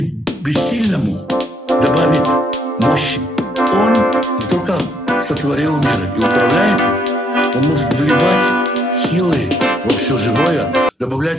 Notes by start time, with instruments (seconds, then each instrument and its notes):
0.27 ambient pad C4, kick, closed hi-hat
0.55 horn section C4 D4 F4 A4 C5, kick, closed hi-hat
0.84 closed hi-hat
1.01 ambient pad A4
1.30 horn section C4 D4 F4 A4 C5, kick, closed hi-hat
1.35 ambient pad D5
1.41 closed hi-hat
1.65 horn section C4 D4 F4 A4 C5, ambient pad F5
1.69 closed hi-hat
1.87 closed hi-hat
1.97 closed hi-hat
2.15 closed hi-hat
2.25 horn section C4 D4 F4 A4 C5, closed hi-hat
2.53 closed hi-hat
2.82 horn section C4 D4 F4 A4 C5, closed hi-hat
3.10 closed hi-hat
3.38 kick
3.56 horn section C4 D4 F4 A4 C5, closed hi-hat
3.67 closed hi-hat
3.95 closed hi-hat
4.13 horn section C4 D4 F4 A4 C5, closed hi-hat
4.23 closed hi-hat
4.41 closed hi-hat
4.51 kick, closed hi-hat
4.80 ambient pad B3, kick, closed hi-hat
5.08 horn section B3 D4 F4 G4 B4, ambient pad G4, kick, closed hi-hat
5.37 closed hi-hat
5.83 horn section B3 D4 F4 G4 B4, kick, closed hi-hat
5.93 closed hi-hat
6.21 horn section B3 D4 F4 G4 B4, closed hi-hat
6.26 closed hi-hat
6.31 closed hi-hat
6.35 closed hi-hat
6.40 closed hi-hat
6.50 closed hi-hat
6.68 closed hi-hat
6.78 horn section B3 D4 F4 G4 B4, closed hi-hat
7.07 closed hi-hat
7.34 horn section B3 D4 F4 G4 B4
7.44 closed hi-hat
7.53 closed hi-hat
7.63 closed hi-hat
7.91 kick
8.09 horn section B3 D4 F4 G4 B4, closed hi-hat
8.20 closed hi-hat
8.48 closed hi-hat
8.66 closed hi-hat
8.76 closed hi-hat
9.04 kick
9.33 ambient pad C4, kick, closed hi-hat
9.51 snare
9.61 horn section C4 D4 F4 A4 C5, kick, closed hi-hat
9.90 snare, closed hi-hat
9.98 ambient pad A4
10.36 horn section C4 D4 F4 A4 C5, kick, closed hi-hat
10.46 closed hi-hat
10.74 horn section C4 D4 F4 A4 C5, closed hi-hat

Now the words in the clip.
бессильному добавит мощи. Он не только сотворил мир и управляет им, он может вливать силы во все живое, добавлять